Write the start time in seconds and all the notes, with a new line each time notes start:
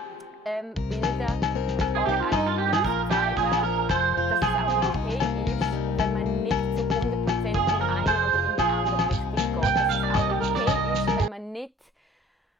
0.76 C2 C3 A#4, kick
0.91 snare
1.02 D#4, snare, low agogo
1.28 C2 D#5, kick, snare
1.42 snare, low agogo
1.55 C4 A#4
1.68 snare
1.79 muted clean electric guitar stroke, kick, snare, low agogo
1.95 G#4
2.06 C2 D#4 G4
2.20 F4
2.32 G2 D#4 D#5, kick, snare, low agogo
2.47 F4
2.58 G4
2.73 G#4, snare, low agogo
2.84 A#1 A#2 F4 A#4, kick
3.11 D4 G4, snare, low agogo
3.37 A#1 F4 G#4, kick, snare
3.52 snare, low agogo
3.63 F3 F4 A#4
3.89 F1 F3 G#4 C5, kick, snare, low agogo
4.17 F1 F4
4.42 B1 F4 G#4, kick, snare, low agogo
4.68 C4 F4, snare
4.82 snare, low agogo
4.94 C2 C3 D#4, kick
5.09 snare
5.20 A#3, snare, low agogo
5.47 C2 A#4, kick, snare
5.61 snare, low agogo
5.72 G3 D#4
5.99 kick, snare, low agogo
6.24 C2 A#3
6.49 C2 G2 A#4, kick, snare, low agogo
6.76 snare
6.90 snare, low agogo
7.01 A#1 A#2 F4, kick
7.27 D4, muted clean electric guitar stroke, snare, low agogo
7.53 F#1 F4 G#4, kick, snare
7.67 snare, low agogo
7.81 F3 A#4
8.06 F1 G#4 C5, muted steel-string acoustic guitar stroke, kick, snare, low agogo
8.33 F1 F4
8.58 A#1 F4 G#4, kick, snare, low agogo
8.85 C4 F4, snare
8.99 snare, low agogo
9.11 C2 C3 D#4, kick, shekere
9.37 A#3, snare, low agogo, shekere
9.63 C2 A#4 G5, kick, shekere
9.76 snare, low agogo
9.89 G3 D#4 F5, shekere
10.03 D5
10.14 D#5, kick, snare, low agogo, shekere
10.30 G4
10.41 C2 A#3 A#4, shekere
10.55 D5, snare
10.67 C2 G2 A#4 D#5, kick, snare, low agogo, shekere
10.94 snare, shekere
11.07 A#4, snare, low agogo
11.19 A#1 A#2 G#4, muted steel-string acoustic guitar stroke, kick, shekere